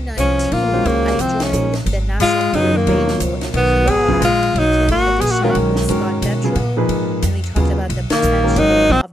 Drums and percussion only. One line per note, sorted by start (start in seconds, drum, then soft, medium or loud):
0.18 hi-hat pedal medium
0.18 ride medium
0.39 ride soft
0.52 ride soft
0.86 ride medium
1.07 snare soft
1.19 hi-hat pedal medium
1.19 ride medium
1.40 snare medium
1.40 ride medium
1.53 hi-hat pedal medium
1.74 snare soft
1.74 ride soft
1.86 ride medium
2.20 hi-hat pedal soft
2.20 ride medium
2.41 ride soft
2.53 ride medium
2.87 ride medium
3.08 snare soft
3.20 hi-hat pedal medium
3.20 ride medium
3.41 snare soft
3.41 ride soft
3.54 ride medium
3.87 ride medium
4.09 kick soft
4.22 hi-hat pedal medium
4.22 ride medium
4.43 ride soft
4.56 ride medium
4.88 ride medium
5.21 hi-hat pedal soft
5.21 ride medium
5.55 ride medium
5.76 snare medium
5.89 ride medium
6.22 hi-hat pedal soft
6.22 ride medium
6.55 ride medium
6.89 ride medium
7.22 hi-hat pedal medium
7.22 ride medium
7.44 ride soft
7.56 ride medium
7.90 ride medium
8.10 snare medium
8.10 ride medium
8.23 hi-hat pedal medium
8.56 ride medium
8.90 high tom medium